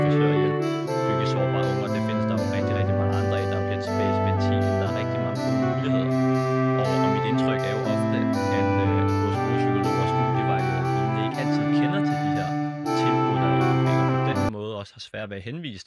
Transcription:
Already playing: D3 F#4 D5
0.11 A4
0.36 F#4
0.61 E4, tambourine
0.87 C3 E4 A4 C5, tambourine
1.37 E4 G4 C5
1.63 tambourine
1.87 A2 E4 C5, tambourine
2.37 G2 B3 D4 D5, tambourine
2.61 F#4
2.87 B3 G4 D5
3.12 tambourine
3.37 tambourine
3.86 G2 B3 A4 E5, tambourine
4.36 B3 G4 E5
4.61 tambourine
4.86 B2 B3 E4 E5, tambourine
5.35 C3 C4 D4 E5, tambourine
5.62 F#4
5.86 C4 G4 E5
6.11 tambourine
6.35 tambourine
6.84 A4, tambourine
7.33 C4 G4 E5
7.59 tambourine
7.84 A2 C4 E4 E5, tambourine
8.33 G2 D4 B4 G5, tambourine
8.85 A4
9.08 tambourine
9.33 B2 D4 G4 G5, tambourine
9.83 C3 E4 A4 G5, tambourine
10.34 E4 G4 G5
10.59 F#4, tambourine
10.83 E4 G4 G5, tambourine
11.08 E4
11.32 D3 D4 F#5, tambourine
12.10 tambourine
12.35 tambourine
12.85 C3 E4 A4 G5, tambourine
13.35 E4 G4 G5
13.60 F#4, tambourine
13.84 E4 G5, tambourine
14.09 C4
14.34 G2 B3 D4 G5, tambourine

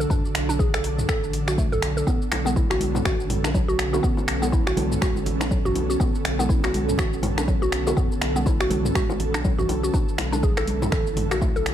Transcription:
Already playing: D3 F#3 D4 A4
0.00 A4, shaker
0.10 D4, kick, mid tom, shaker
0.25 shaker
0.35 B1, finger snap, open hi-hat
0.49 D4, shaker
0.59 G#4, kick, shaker
0.74 B1 A4, finger snap, open hi-hat, shaker
0.84 open hi-hat
0.98 mid tom, shaker
1.09 A1 A4, finger snap, kick, shaker
1.24 shaker
1.33 open hi-hat
1.48 B1 F#4, finger snap, shaker
1.58 A3, kick, shaker
1.72 B1 A4, mid tom, shaker
1.82 finger snap, open hi-hat
1.97 A4, shaker
2.07 B3 C#4 A4, kick, low bongo, shaker
2.22 shaker
2.32 B1, finger snap, open hi-hat, low bongo
2.45 B3, high bongo, high conga, shaker
2.56 E4, kick, shaker
2.70 B1 F#4, finger snap, low bongo, shaker
2.81 open hi-hat, high conga
2.95 mid tom, low bongo, shaker
3.05 A1 F#4, finger snap, kick, low conga, shaker
3.20 shaker
3.30 mid tom, open hi-hat, low bongo, high conga
3.44 B1 D4, finger snap, high bongo, shaker
3.54 F#3, kick, low bongo, shaker
3.68 B1 F#4, shaker
3.79 finger snap, open hi-hat
3.93 F#4, high bongo, low bongo, shaker
4.03 B3, kick, shaker
4.17 low bongo, shaker
4.28 B1, finger snap, open hi-hat
4.42 B3, high bongo, high conga, shaker
4.52 E4, kick, low bongo, shaker
4.67 B1 F#4, finger snap, shaker
4.77 open hi-hat, low bongo, high conga, low conga
4.92 mid tom, shaker
5.02 A1 F#4, finger snap, kick, high conga, shaker
5.16 low bongo, shaker
5.26 open hi-hat, low conga
5.40 B1 D4, finger snap, low bongo, shaker
5.51 F#3, kick, shaker
5.65 B1 F#4, mid tom, low conga, shaker
5.75 open hi-hat, low bongo
5.90 F#4, shaker
6.00 B3, kick, low bongo, shaker
6.15 shaker
6.25 B1, finger snap, open hi-hat
6.39 B3, high bongo, low bongo, high conga, shaker
6.49 E4, kick, shaker
6.64 B1 F#4, finger snap, low bongo, shaker
6.74 open hi-hat, high conga
6.89 mid tom, shaker
6.98 A1 F#4, finger snap, kick, low bongo, low conga, shaker
7.13 shaker
7.23 mid tom, open hi-hat, low bongo, high conga
7.38 B1 D4, finger snap, high bongo, shaker
7.48 F#3, kick, shaker
7.62 B1 F#4, low bongo, shaker
7.72 finger snap, open hi-hat
7.87 F#4, high bongo, low bongo, shaker
7.97 B3, kick, mid tom, shaker
8.12 shaker
8.21 B1, finger snap, open hi-hat, low bongo
8.36 B3, high bongo, high conga, shaker
8.46 E4, kick, low bongo, shaker
8.60 B1 F#4, finger snap, shaker
8.70 open hi-hat, high conga, low conga
8.85 mid tom, low bongo, shaker
8.95 A1 F#4, finger snap, kick, high conga, shaker
9.09 low bongo, shaker
9.20 open hi-hat, low conga
9.34 B1 D4, finger snap, shaker
9.44 F#3, kick, low bongo, shaker
9.59 B1 F#4, mid tom, low conga, shaker
9.69 open hi-hat, low bongo
9.83 F#4, shaker
9.93 D3 F#3 D4 E4, kick, low bongo, shaker
10.09 shaker
10.18 B1, finger snap, open hi-hat, low bongo
10.32 D4, high bongo, high conga, shaker
10.43 G#4, kick, shaker
10.57 B1 A4, finger snap, low bongo, shaker
10.67 open hi-hat, high conga
10.82 mid tom, low bongo, shaker
10.92 A1 A4, finger snap, kick, low conga, shaker
11.07 shaker
11.16 mid tom, open hi-hat, low bongo, high conga
11.31 B1 F#4, finger snap, high bongo, shaker
11.41 A3, kick, low bongo, shaker
11.56 B1 A4, shaker
11.66 finger snap, open hi-hat

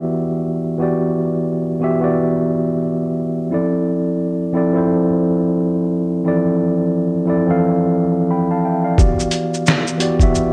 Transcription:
Already playing: E3 B3 F#4 G4 D5 E5
0.78 E3 B3 F#4 G4
0.82 D5
1.80 E3 B3 F#4 G4
1.84 E5
2.00 E3 B3 F#4 G4
2.04 D5
3.50 F3 C4 E4 A4
3.54 D5
4.53 F3 C4 E4 A4
4.57 D5
4.73 F3 C4 E4 A4
4.77 C5
6.24 E3 C4 E4 A4
6.28 F3 D5
7.26 F3 C4 E4 A4
7.30 D5
7.46 E3 F3 C4 A4
7.51 F5
8.31 G5 B5
8.51 F5 A5
8.65 E5 G5
8.84 D5 F5
8.96 E3 B3 F#4 G4, kick, shaker
9.00 D5
9.20 shaker
9.31 closed hi-hat, shaker
9.54 shaker
9.67 snare, shaker
9.87 shaker
9.98 E3 B3 F#4 G4, closed hi-hat, shaker
10.02 D5
10.19 E3 B3 F#4 G4 E5, kick, shaker
10.35 shaker

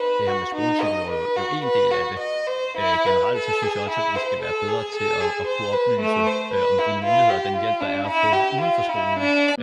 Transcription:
0.00 B4
0.27 F#4
0.54 D#4
0.81 D#5
1.09 B4
1.36 F#4
1.64 B4
1.91 F#4
2.19 D#5
2.47 C5
2.77 E4
3.06 B4
3.36 A4
3.63 G#4
3.89 E4
4.16 C5
4.41 A4
4.68 G#4
4.95 A4
5.21 G#4
5.47 C5
5.73 B4
6.00 A3
6.27 C5
6.52 B4
6.79 E4
7.04 F4
7.30 G4
7.55 F4
7.81 D4
8.07 E4
8.33 G4
8.61 F4
8.89 E4
9.18 D4
9.49 D5

